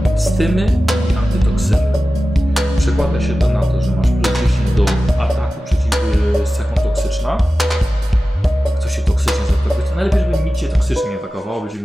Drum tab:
HH |x-----x-x-x-x-----x-----x-----x-----x-----------|x-----x-----x-----x-----x-----x-----x-----------|x-----x-----x-----x-----x-----x--x--x-----------|x-----x-----x-----x-----x-----x-----x-----------|
CP |------------------------x-----------------------|------------------------x-----------------------|------------------------x--x--------------x-----|------------------------x-----------------------|
BD |o-----------------o-----------o--------o--------|o-----------------o-----------o-----------------|o-----------------o-----------o--------o--------|o-----------------o-----------o-----------------|

HH |x-----x-x-x-x-----o-----x-----x-----x-----------|x-----x-----x-----x-----x-----x-----x-----------|x-----x-----x-----o-----------------------------|
CP |------------------------x--x--------------------|------------------------x-----------------------|------------------------------------------------|
BD |o-----------------o-----------o--------o--------|o-----------------o-----------o-----------------|o-----------------o-----------------------------|